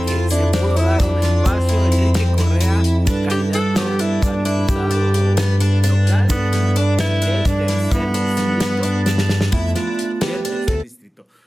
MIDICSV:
0, 0, Header, 1, 6, 480
1, 0, Start_track
1, 0, Tempo, 461184
1, 1520, Time_signature, 7, 3, 24, 8
1, 11282, End_track
2, 0, Start_track
2, 0, Title_t, "Tine electric piano"
2, 0, Program_c, 0, 4
2, 0, Note_on_c, 0, 53, 68
2, 0, Note_on_c, 0, 60, 56
2, 0, Note_on_c, 0, 64, 56
2, 0, Note_on_c, 0, 69, 68
2, 3147, Note_off_c, 0, 53, 0
2, 3153, Note_off_c, 0, 60, 0
2, 3161, Note_off_c, 0, 64, 0
2, 3168, Note_off_c, 0, 69, 0
2, 3180, Note_on_c, 0, 55, 77
2, 3194, Note_on_c, 0, 62, 67
2, 3208, Note_on_c, 0, 69, 67
2, 3223, Note_on_c, 0, 71, 78
2, 6507, Note_off_c, 0, 55, 0
2, 6514, Note_off_c, 0, 62, 0
2, 6521, Note_off_c, 0, 69, 0
2, 6529, Note_off_c, 0, 71, 0
2, 6535, Note_on_c, 0, 55, 65
2, 6548, Note_on_c, 0, 62, 61
2, 6562, Note_on_c, 0, 69, 60
2, 6573, Note_on_c, 0, 74, 71
2, 9865, Note_off_c, 0, 55, 0
2, 9871, Note_off_c, 0, 62, 0
2, 9878, Note_off_c, 0, 69, 0
2, 9884, Note_off_c, 0, 74, 0
2, 9906, Note_on_c, 0, 57, 56
2, 9913, Note_on_c, 0, 59, 46
2, 9920, Note_on_c, 0, 65, 57
2, 10147, Note_off_c, 0, 65, 0
2, 10160, Note_on_c, 0, 65, 68
2, 10606, Note_off_c, 0, 65, 0
2, 10633, Note_on_c, 0, 67, 92
2, 11111, Note_on_c, 0, 69, 81
2, 11131, Note_off_c, 0, 67, 0
2, 11282, Note_off_c, 0, 57, 0
2, 11282, Note_off_c, 0, 59, 0
2, 11282, Note_off_c, 0, 69, 0
2, 11282, End_track
3, 0, Start_track
3, 0, Title_t, "Tenor saxophone"
3, 0, Program_c, 1, 66
3, 0, Note_on_c, 1, 60, 89
3, 284, Note_off_c, 1, 60, 0
3, 323, Note_on_c, 1, 62, 81
3, 544, Note_off_c, 1, 62, 0
3, 555, Note_on_c, 1, 62, 92
3, 796, Note_on_c, 1, 64, 92
3, 811, Note_off_c, 1, 62, 0
3, 1032, Note_on_c, 1, 62, 94
3, 1048, Note_off_c, 1, 64, 0
3, 1519, Note_on_c, 1, 60, 87
3, 1535, Note_off_c, 1, 62, 0
3, 2479, Note_off_c, 1, 60, 0
3, 3445, Note_on_c, 1, 67, 89
3, 3552, Note_off_c, 1, 67, 0
3, 3690, Note_on_c, 1, 69, 95
3, 3926, Note_on_c, 1, 67, 91
3, 3942, Note_off_c, 1, 69, 0
3, 4166, Note_on_c, 1, 64, 82
3, 4182, Note_off_c, 1, 67, 0
3, 4399, Note_on_c, 1, 62, 78
3, 4415, Note_off_c, 1, 64, 0
3, 4627, Note_off_c, 1, 62, 0
3, 4633, Note_on_c, 1, 62, 75
3, 4859, Note_off_c, 1, 62, 0
3, 4877, Note_on_c, 1, 67, 94
3, 5556, Note_off_c, 1, 67, 0
3, 6568, Note_on_c, 1, 59, 95
3, 7046, Note_on_c, 1, 62, 84
3, 7061, Note_off_c, 1, 59, 0
3, 7278, Note_off_c, 1, 62, 0
3, 7284, Note_on_c, 1, 64, 107
3, 7765, Note_on_c, 1, 62, 101
3, 7781, Note_off_c, 1, 64, 0
3, 8236, Note_on_c, 1, 59, 94
3, 8252, Note_off_c, 1, 62, 0
3, 9677, Note_off_c, 1, 59, 0
3, 11282, End_track
4, 0, Start_track
4, 0, Title_t, "Twelve-string acoustic guitar"
4, 0, Program_c, 2, 25
4, 80, Note_on_c, 2, 65, 72
4, 260, Note_off_c, 2, 65, 0
4, 318, Note_on_c, 2, 64, 64
4, 499, Note_off_c, 2, 64, 0
4, 554, Note_on_c, 2, 60, 82
4, 737, Note_off_c, 2, 60, 0
4, 795, Note_on_c, 2, 64, 75
4, 1158, Note_off_c, 2, 64, 0
4, 1271, Note_on_c, 2, 65, 67
4, 1635, Note_off_c, 2, 65, 0
4, 1755, Note_on_c, 2, 64, 71
4, 1937, Note_off_c, 2, 64, 0
4, 1996, Note_on_c, 2, 64, 67
4, 2178, Note_off_c, 2, 64, 0
4, 2231, Note_on_c, 2, 60, 76
4, 2414, Note_off_c, 2, 60, 0
4, 2474, Note_on_c, 2, 64, 69
4, 2657, Note_off_c, 2, 64, 0
4, 2711, Note_on_c, 2, 64, 72
4, 3076, Note_off_c, 2, 64, 0
4, 3193, Note_on_c, 2, 62, 76
4, 3376, Note_off_c, 2, 62, 0
4, 3437, Note_on_c, 2, 64, 67
4, 3618, Note_off_c, 2, 64, 0
4, 3678, Note_on_c, 2, 62, 71
4, 3859, Note_off_c, 2, 62, 0
4, 3919, Note_on_c, 2, 59, 76
4, 4100, Note_off_c, 2, 59, 0
4, 4155, Note_on_c, 2, 62, 78
4, 4517, Note_off_c, 2, 62, 0
4, 4634, Note_on_c, 2, 64, 65
4, 4997, Note_off_c, 2, 64, 0
4, 5107, Note_on_c, 2, 62, 72
4, 5292, Note_off_c, 2, 62, 0
4, 5351, Note_on_c, 2, 62, 69
4, 5535, Note_off_c, 2, 62, 0
4, 5590, Note_on_c, 2, 59, 81
4, 5774, Note_off_c, 2, 59, 0
4, 5833, Note_on_c, 2, 62, 76
4, 6016, Note_off_c, 2, 62, 0
4, 6074, Note_on_c, 2, 62, 80
4, 6437, Note_off_c, 2, 62, 0
4, 6556, Note_on_c, 2, 62, 83
4, 6738, Note_off_c, 2, 62, 0
4, 6793, Note_on_c, 2, 64, 73
4, 6975, Note_off_c, 2, 64, 0
4, 7034, Note_on_c, 2, 62, 74
4, 7216, Note_off_c, 2, 62, 0
4, 7271, Note_on_c, 2, 59, 85
4, 7454, Note_off_c, 2, 59, 0
4, 7511, Note_on_c, 2, 62, 81
4, 7875, Note_off_c, 2, 62, 0
4, 7995, Note_on_c, 2, 64, 67
4, 8357, Note_off_c, 2, 64, 0
4, 8474, Note_on_c, 2, 62, 75
4, 8656, Note_off_c, 2, 62, 0
4, 8710, Note_on_c, 2, 62, 64
4, 8894, Note_off_c, 2, 62, 0
4, 8954, Note_on_c, 2, 59, 82
4, 9136, Note_off_c, 2, 59, 0
4, 9190, Note_on_c, 2, 62, 76
4, 9373, Note_off_c, 2, 62, 0
4, 9430, Note_on_c, 2, 62, 69
4, 9794, Note_off_c, 2, 62, 0
4, 9910, Note_on_c, 2, 64, 80
4, 10094, Note_off_c, 2, 64, 0
4, 10155, Note_on_c, 2, 62, 69
4, 10517, Note_off_c, 2, 62, 0
4, 10628, Note_on_c, 2, 59, 73
4, 10812, Note_off_c, 2, 59, 0
4, 10875, Note_on_c, 2, 62, 74
4, 11057, Note_off_c, 2, 62, 0
4, 11114, Note_on_c, 2, 57, 73
4, 11282, Note_off_c, 2, 57, 0
4, 11282, End_track
5, 0, Start_track
5, 0, Title_t, "Analog synth bass"
5, 0, Program_c, 3, 38
5, 0, Note_on_c, 3, 41, 100
5, 997, Note_off_c, 3, 41, 0
5, 1037, Note_on_c, 3, 41, 91
5, 1477, Note_off_c, 3, 41, 0
5, 1519, Note_on_c, 3, 41, 106
5, 3198, Note_on_c, 3, 43, 95
5, 3214, Note_off_c, 3, 41, 0
5, 4357, Note_off_c, 3, 43, 0
5, 4396, Note_on_c, 3, 43, 96
5, 4836, Note_off_c, 3, 43, 0
5, 4878, Note_on_c, 3, 43, 100
5, 6516, Note_off_c, 3, 43, 0
5, 6559, Note_on_c, 3, 43, 93
5, 7717, Note_off_c, 3, 43, 0
5, 7758, Note_on_c, 3, 43, 90
5, 8197, Note_off_c, 3, 43, 0
5, 8238, Note_on_c, 3, 43, 99
5, 9877, Note_off_c, 3, 43, 0
5, 9916, Note_on_c, 3, 41, 105
5, 10135, Note_off_c, 3, 41, 0
5, 11115, Note_on_c, 3, 38, 103
5, 11282, Note_off_c, 3, 38, 0
5, 11282, End_track
6, 0, Start_track
6, 0, Title_t, "Drums"
6, 77, Note_on_c, 9, 42, 64
6, 181, Note_off_c, 9, 42, 0
6, 318, Note_on_c, 9, 42, 61
6, 422, Note_off_c, 9, 42, 0
6, 555, Note_on_c, 9, 82, 38
6, 558, Note_on_c, 9, 38, 100
6, 558, Note_on_c, 9, 42, 78
6, 660, Note_off_c, 9, 82, 0
6, 662, Note_off_c, 9, 38, 0
6, 662, Note_off_c, 9, 42, 0
6, 801, Note_on_c, 9, 42, 59
6, 905, Note_off_c, 9, 42, 0
6, 1037, Note_on_c, 9, 82, 41
6, 1038, Note_on_c, 9, 38, 31
6, 1038, Note_on_c, 9, 42, 82
6, 1039, Note_on_c, 9, 36, 104
6, 1141, Note_off_c, 9, 82, 0
6, 1142, Note_off_c, 9, 38, 0
6, 1142, Note_off_c, 9, 42, 0
6, 1143, Note_off_c, 9, 36, 0
6, 1281, Note_on_c, 9, 38, 31
6, 1281, Note_on_c, 9, 42, 52
6, 1385, Note_off_c, 9, 38, 0
6, 1385, Note_off_c, 9, 42, 0
6, 1517, Note_on_c, 9, 42, 72
6, 1519, Note_on_c, 9, 36, 97
6, 1519, Note_on_c, 9, 82, 51
6, 1621, Note_off_c, 9, 42, 0
6, 1623, Note_off_c, 9, 36, 0
6, 1623, Note_off_c, 9, 82, 0
6, 1758, Note_on_c, 9, 42, 55
6, 1862, Note_off_c, 9, 42, 0
6, 1998, Note_on_c, 9, 42, 58
6, 1999, Note_on_c, 9, 82, 16
6, 2103, Note_off_c, 9, 42, 0
6, 2103, Note_off_c, 9, 82, 0
6, 2239, Note_on_c, 9, 38, 105
6, 2239, Note_on_c, 9, 42, 69
6, 2241, Note_on_c, 9, 82, 35
6, 2343, Note_off_c, 9, 38, 0
6, 2343, Note_off_c, 9, 42, 0
6, 2345, Note_off_c, 9, 82, 0
6, 2479, Note_on_c, 9, 82, 16
6, 2481, Note_on_c, 9, 38, 33
6, 2481, Note_on_c, 9, 42, 54
6, 2583, Note_off_c, 9, 82, 0
6, 2585, Note_off_c, 9, 38, 0
6, 2585, Note_off_c, 9, 42, 0
6, 2717, Note_on_c, 9, 42, 72
6, 2720, Note_on_c, 9, 82, 40
6, 2821, Note_off_c, 9, 42, 0
6, 2824, Note_off_c, 9, 82, 0
6, 2957, Note_on_c, 9, 42, 52
6, 3062, Note_off_c, 9, 42, 0
6, 3196, Note_on_c, 9, 82, 51
6, 3197, Note_on_c, 9, 36, 101
6, 3197, Note_on_c, 9, 42, 73
6, 3300, Note_off_c, 9, 82, 0
6, 3301, Note_off_c, 9, 36, 0
6, 3301, Note_off_c, 9, 42, 0
6, 3433, Note_on_c, 9, 42, 54
6, 3537, Note_off_c, 9, 42, 0
6, 3676, Note_on_c, 9, 42, 59
6, 3780, Note_off_c, 9, 42, 0
6, 3911, Note_on_c, 9, 82, 38
6, 3914, Note_on_c, 9, 38, 103
6, 3914, Note_on_c, 9, 42, 74
6, 4016, Note_off_c, 9, 82, 0
6, 4018, Note_off_c, 9, 38, 0
6, 4018, Note_off_c, 9, 42, 0
6, 4156, Note_on_c, 9, 42, 62
6, 4260, Note_off_c, 9, 42, 0
6, 4397, Note_on_c, 9, 36, 103
6, 4398, Note_on_c, 9, 42, 82
6, 4400, Note_on_c, 9, 82, 42
6, 4501, Note_off_c, 9, 36, 0
6, 4502, Note_off_c, 9, 42, 0
6, 4504, Note_off_c, 9, 82, 0
6, 4639, Note_on_c, 9, 42, 53
6, 4743, Note_off_c, 9, 42, 0
6, 4877, Note_on_c, 9, 36, 103
6, 4877, Note_on_c, 9, 42, 75
6, 4877, Note_on_c, 9, 82, 56
6, 4981, Note_off_c, 9, 36, 0
6, 4981, Note_off_c, 9, 42, 0
6, 4981, Note_off_c, 9, 82, 0
6, 5116, Note_on_c, 9, 42, 59
6, 5220, Note_off_c, 9, 42, 0
6, 5356, Note_on_c, 9, 42, 61
6, 5460, Note_off_c, 9, 42, 0
6, 5596, Note_on_c, 9, 38, 107
6, 5596, Note_on_c, 9, 42, 77
6, 5599, Note_on_c, 9, 82, 39
6, 5700, Note_off_c, 9, 38, 0
6, 5700, Note_off_c, 9, 42, 0
6, 5703, Note_off_c, 9, 82, 0
6, 5839, Note_on_c, 9, 42, 59
6, 5943, Note_off_c, 9, 42, 0
6, 6076, Note_on_c, 9, 42, 70
6, 6076, Note_on_c, 9, 82, 46
6, 6180, Note_off_c, 9, 42, 0
6, 6180, Note_off_c, 9, 82, 0
6, 6317, Note_on_c, 9, 42, 55
6, 6421, Note_off_c, 9, 42, 0
6, 6553, Note_on_c, 9, 82, 60
6, 6556, Note_on_c, 9, 42, 70
6, 6557, Note_on_c, 9, 36, 105
6, 6657, Note_off_c, 9, 82, 0
6, 6660, Note_off_c, 9, 42, 0
6, 6661, Note_off_c, 9, 36, 0
6, 6797, Note_on_c, 9, 38, 35
6, 6797, Note_on_c, 9, 42, 58
6, 6901, Note_off_c, 9, 38, 0
6, 6901, Note_off_c, 9, 42, 0
6, 7036, Note_on_c, 9, 42, 53
6, 7140, Note_off_c, 9, 42, 0
6, 7272, Note_on_c, 9, 38, 103
6, 7272, Note_on_c, 9, 42, 75
6, 7274, Note_on_c, 9, 82, 41
6, 7376, Note_off_c, 9, 38, 0
6, 7376, Note_off_c, 9, 42, 0
6, 7378, Note_off_c, 9, 82, 0
6, 7518, Note_on_c, 9, 42, 65
6, 7622, Note_off_c, 9, 42, 0
6, 7756, Note_on_c, 9, 38, 35
6, 7756, Note_on_c, 9, 42, 78
6, 7758, Note_on_c, 9, 36, 97
6, 7762, Note_on_c, 9, 82, 40
6, 7860, Note_off_c, 9, 38, 0
6, 7860, Note_off_c, 9, 42, 0
6, 7862, Note_off_c, 9, 36, 0
6, 7866, Note_off_c, 9, 82, 0
6, 8000, Note_on_c, 9, 38, 30
6, 8000, Note_on_c, 9, 42, 56
6, 8104, Note_off_c, 9, 38, 0
6, 8104, Note_off_c, 9, 42, 0
6, 8237, Note_on_c, 9, 42, 75
6, 8238, Note_on_c, 9, 36, 99
6, 8242, Note_on_c, 9, 82, 50
6, 8341, Note_off_c, 9, 42, 0
6, 8342, Note_off_c, 9, 36, 0
6, 8346, Note_off_c, 9, 82, 0
6, 8480, Note_on_c, 9, 42, 64
6, 8584, Note_off_c, 9, 42, 0
6, 8717, Note_on_c, 9, 38, 33
6, 8717, Note_on_c, 9, 42, 65
6, 8821, Note_off_c, 9, 38, 0
6, 8821, Note_off_c, 9, 42, 0
6, 8957, Note_on_c, 9, 38, 109
6, 8957, Note_on_c, 9, 42, 79
6, 8960, Note_on_c, 9, 82, 39
6, 9061, Note_off_c, 9, 38, 0
6, 9061, Note_off_c, 9, 42, 0
6, 9064, Note_off_c, 9, 82, 0
6, 9195, Note_on_c, 9, 42, 58
6, 9202, Note_on_c, 9, 82, 17
6, 9300, Note_off_c, 9, 42, 0
6, 9306, Note_off_c, 9, 82, 0
6, 9432, Note_on_c, 9, 38, 55
6, 9440, Note_on_c, 9, 82, 38
6, 9537, Note_off_c, 9, 38, 0
6, 9544, Note_off_c, 9, 82, 0
6, 9556, Note_on_c, 9, 38, 63
6, 9660, Note_off_c, 9, 38, 0
6, 9673, Note_on_c, 9, 38, 74
6, 9686, Note_on_c, 9, 82, 16
6, 9777, Note_off_c, 9, 38, 0
6, 9790, Note_off_c, 9, 82, 0
6, 9790, Note_on_c, 9, 38, 88
6, 9894, Note_off_c, 9, 38, 0
6, 9910, Note_on_c, 9, 42, 66
6, 9915, Note_on_c, 9, 36, 95
6, 10014, Note_off_c, 9, 42, 0
6, 10019, Note_off_c, 9, 36, 0
6, 10153, Note_on_c, 9, 38, 31
6, 10153, Note_on_c, 9, 42, 51
6, 10257, Note_off_c, 9, 38, 0
6, 10257, Note_off_c, 9, 42, 0
6, 10395, Note_on_c, 9, 42, 57
6, 10499, Note_off_c, 9, 42, 0
6, 10632, Note_on_c, 9, 38, 99
6, 10632, Note_on_c, 9, 42, 73
6, 10736, Note_off_c, 9, 38, 0
6, 10736, Note_off_c, 9, 42, 0
6, 10875, Note_on_c, 9, 42, 59
6, 10979, Note_off_c, 9, 42, 0
6, 11115, Note_on_c, 9, 36, 94
6, 11116, Note_on_c, 9, 42, 70
6, 11219, Note_off_c, 9, 36, 0
6, 11220, Note_off_c, 9, 42, 0
6, 11282, End_track
0, 0, End_of_file